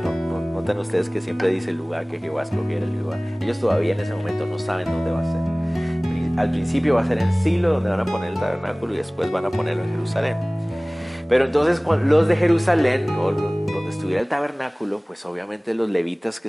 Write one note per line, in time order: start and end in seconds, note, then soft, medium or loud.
0.00 0.64 E2 medium
0.00 0.35 B3 soft
0.00 0.65 F#4 medium
0.05 2.21 E4 medium
0.35 0.96 B3 soft
0.65 2.50 A2 medium
0.97 1.27 B3 soft
1.28 1.57 B3 medium
1.59 2.47 B3 medium
2.22 2.48 E4 soft
2.51 3.69 G#2 medium
2.51 2.80 B3 soft
2.51 3.10 D#4 soft
2.51 4.27 F#4 medium
2.80 4.83 B3 medium
3.11 3.40 D#4 medium
3.41 3.70 C#4 medium
3.70 4.83 G#2 medium
3.70 3.97 D#4 medium
3.99 4.57 D#4 medium
4.29 4.85 F#4 medium
4.59 4.84 D#4 medium
4.86 7.19 E2 medium
4.86 5.74 E4 medium
5.16 7.22 E3 medium
5.46 6.32 G#3 soft
5.75 6.03 F#4 loud
6.04 7.17 B2 medium
6.04 7.20 G#4 loud
6.33 7.17 G#3 soft
6.62 7.20 B3 soft
7.19 9.47 F#2 medium
7.19 8.07 A4 loud
7.49 9.81 F#3 medium
7.81 8.64 A3 soft
8.07 8.35 G#4 loud
8.36 9.49 C#3 medium
8.36 9.22 A4 loud
8.66 9.48 A3 medium
8.95 9.49 C#4 soft
9.23 9.51 F#4 medium
9.53 10.69 A2 medium
9.53 10.10 F#4 loud
9.82 11.86 E3 medium
10.11 11.89 E4 medium
10.41 11.59 C#4 medium
10.70 11.89 E2 medium
11.01 11.86 A3 soft
11.61 11.86 C#4 soft
11.89 14.20 G#2 medium
12.20 14.20 G#3 medium
12.49 13.07 G#4 medium
12.79 13.67 F#4 medium
13.08 14.20 D#3 medium
13.08 13.37 G#4 loud
13.38 13.67 G#4 medium
13.68 14.20 B4 loud
13.99 14.20 D#4 soft